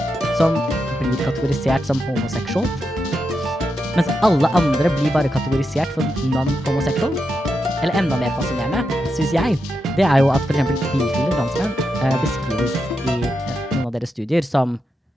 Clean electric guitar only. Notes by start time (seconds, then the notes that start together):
0.08 A4
0.23 D5
0.40 A4
0.55 A5
0.72 A#4
0.88 C5
1.04 A#4
1.20 E5
1.68 G4
2.00 G4
2.17 F5
2.33 G4
2.48 G5
2.64 A4
2.81 C5
2.98 A4
3.13 F5
3.45 A5
3.61 A4
3.94 A4
4.09 D5
4.25 A4
4.41 A5
4.57 A#4
4.73 C5
4.89 A#4
5.05 E5
5.37 A#5
5.53 G4
5.84 A#4
6.01 F5
6.16 G4
6.32 A#5
6.48 A4
6.65 C5
6.80 C5
6.97 F5
7.29 A5
7.45 A4
7.77 A4
7.93 D5
8.10 A4
8.25 A5
8.42 A#4
8.59 C5
8.74 A#4
8.90 E5
9.21 A#5
9.38 G4
9.70 G4
9.85 F5
10.01 G4
10.17 G5
10.34 A4
10.49 C5
10.66 A4
10.82 F5
11.14 A5
11.31 A4
11.63 A4
11.78 D5
11.96 A4
12.12 A5
12.28 A#4
12.44 C5
12.60 A#4
12.75 E5
13.07 A#5
13.22 G4
13.56 G4
13.72 F5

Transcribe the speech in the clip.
som blir kategorisert som homosexual. Mens alle andre blir bare kategorisert for non-homosexual. Eller enda mer fascinerende, syns jeg, det er jo at f.eks. bifile transmenn eh, beskrives i eh, noen av deres studier som